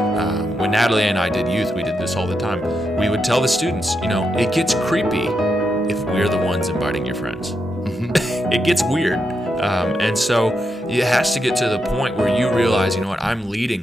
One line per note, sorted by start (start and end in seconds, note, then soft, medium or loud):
0.00 0.21 G#1 medium
0.00 0.21 G#2 medium
0.00 0.12 B4 medium
0.00 0.13 F#5 loud
0.12 0.57 G#4 medium
0.12 0.57 B4 soft
0.12 0.60 E5 medium
0.25 0.44 B3 soft
0.25 0.44 E4 soft
0.59 0.88 A1 medium
0.59 0.88 A2 medium
0.59 0.81 F#5 medium
0.81 0.94 E5 medium
0.95 1.13 A3 soft
0.95 1.13 C#4 soft
0.95 1.13 E4 soft
0.95 1.16 D#5 medium
1.15 1.28 C#5 medium
1.30 1.58 B1 medium
1.30 1.59 B2 medium
1.30 1.62 F#4 medium
1.30 1.62 B4 medium
1.30 1.64 D#5 medium
1.64 1.82 F#3 soft
1.64 1.82 B3 soft
1.64 1.84 E5 medium
1.83 1.96 D#5 medium
1.98 2.27 F#1 soft
1.98 2.26 F#2 soft
1.98 2.19 C#5 medium
2.20 2.32 A4 medium
2.30 2.49 F#3 soft
2.30 2.49 B3 soft
2.30 2.50 D#4 soft
2.30 2.51 F#4 soft
2.30 2.51 B4 medium
2.53 2.65 C5 medium
2.62 2.91 E1 medium
2.62 2.91 E2 medium
2.62 2.83 G#4 medium
2.62 2.84 B4 medium
2.62 2.84 E5 medium
2.85 2.99 D#5 medium
2.97 3.25 B1 medium
2.97 3.19 E5 medium
3.18 3.32 F#5 medium
3.31 3.51 E3 soft
3.31 3.51 G#3 soft
3.31 3.50 B3 soft
3.31 3.52 G#4 medium
3.31 3.52 B4 medium
3.31 3.53 E5 medium
3.54 3.88 F#5 medium
3.66 3.94 E1 medium
3.66 3.94 E2 medium
3.88 4.01 G#5 medium
4.01 4.30 F#1 medium
4.01 4.30 F#2 medium
4.01 4.22 E5 medium
4.22 4.36 F#5 medium
4.34 4.53 D#3 soft
4.34 4.54 A3 soft
4.34 4.53 B3 soft
4.34 4.55 A4 medium
4.34 4.55 B4 medium
4.34 4.56 D#5 medium
4.56 4.69 F#5 medium
4.69 4.98 B1 medium
4.69 4.98 B2 medium
4.69 4.90 A4 medium
4.69 4.90 B4 medium
4.69 4.89 D#5 medium
4.90 5.04 D#5 medium
5.03 5.30 A1 medium
5.03 5.30 A2 medium
5.03 5.24 D#4 medium
5.03 5.24 F#4 medium
5.03 5.25 A4 medium
5.27 5.38 B4 medium
5.38 5.67 G#1 medium
5.38 5.67 G#2 medium
5.38 5.58 G#4 medium
5.38 5.58 B4 medium
5.38 5.59 D#5 loud
5.60 6.04 D#4 medium
5.60 6.04 G#4 medium
5.60 6.07 B4 medium
5.74 5.92 D#3 soft
5.74 5.93 G#3 soft
6.07 6.36 F#1 medium
6.07 6.35 F#2 medium
6.07 6.27 F#4 medium
6.07 6.27 A#4 medium
6.07 6.27 C#5 medium
6.28 6.41 D#5 medium
6.40 6.59 F#3 soft
6.40 6.59 A#3 soft
6.40 6.60 C#4 soft
6.40 6.60 F#4 medium
6.40 6.59 A#4 medium
6.40 6.61 C#5 medium
6.61 6.74 A#4 medium
6.75 7.03 B1 medium
6.75 7.03 B2 medium
6.75 7.07 D#4 medium
6.75 7.94 F#4 medium
6.75 7.98 B4 medium
7.07 7.26 F#3 soft
7.07 7.26 B3 soft
7.07 7.27 D#4 soft
7.40 7.71 F#1 medium
7.40 7.70 F#2 medium
7.76 7.95 F#3 soft
7.76 7.95 B3 soft
7.76 7.96 D#4 soft
8.09 8.37 B1 medium
8.09 8.37 B2 medium
8.30 8.43 B4 medium
8.30 8.44 D#5 medium
8.44 8.71 F#1 medium
8.44 8.72 F#2 medium
8.44 8.77 D#5 medium
8.44 8.79 F#5 medium
8.79 8.97 F#3 soft
8.79 8.98 B3 soft
8.79 8.97 D#4 soft
8.79 9.11 E5 medium
8.79 9.13 G#5 medium
9.11 9.39 B1 medium
9.11 9.39 B2 medium
9.11 9.44 D#5 medium
9.11 9.47 F#5 medium
9.45 9.74 E3 medium
9.45 9.66 G#4 soft
9.45 9.68 B4 medium
9.45 9.69 E5 medium
9.70 9.81 D#5 medium
9.82 10.00 G#3 soft
9.82 10.00 B3 soft
9.82 10.01 D#4 soft
9.82 10.01 A#4 medium
9.82 10.02 C#5 medium
10.02 10.34 G#4 medium
10.02 10.36 B4 medium
10.14 10.43 B2 medium
10.36 10.49 B4 medium
10.36 10.49 D#5 medium
10.48 10.67 G#3 soft
10.48 10.68 B3 soft
10.48 10.67 D#4 soft
10.48 10.81 B4 medium
10.48 10.83 E5 medium
10.82 11.11 E3 medium
10.82 11.02 G4 soft
11.02 11.14 B4 medium
11.02 11.16 D#5 medium
11.13 11.33 G3 soft
11.13 11.33 B3 soft
11.13 11.34 E4 soft
11.13 11.48 B4 medium
11.13 11.49 E5 medium
11.49 11.79 B2 medium
11.49 11.82 D#5 medium
11.49 11.84 F#5 medium
11.82 12.02 G3 soft
11.82 12.02 B3 soft
11.82 12.03 E4 medium
11.82 12.16 B4 medium
11.82 12.18 E5 medium
12.19 12.46 B1 medium
12.19 12.46 B2 medium
12.19 12.40 B4 medium
12.19 12.42 D#5 medium
12.42 12.53 C#5 medium
12.52 12.80 F#1 medium
12.52 12.80 F#2 medium
12.52 12.72 F#4 medium
12.52 12.73 B4 loud
12.72 12.85 F#4 medium
12.72 13.03 A#4 loud
12.86 13.03 F#3 medium
12.86 13.03 B3 medium
12.86 13.03 F#4 soft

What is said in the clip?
Um, when Natalie and I did youth, we did this all the time. We would tell the students, you know, it gets creepy if we're the ones inviting your friends. Mm-hmm. it gets weird. Um, and so it has to get to the point where you realize, you know what, I'm leading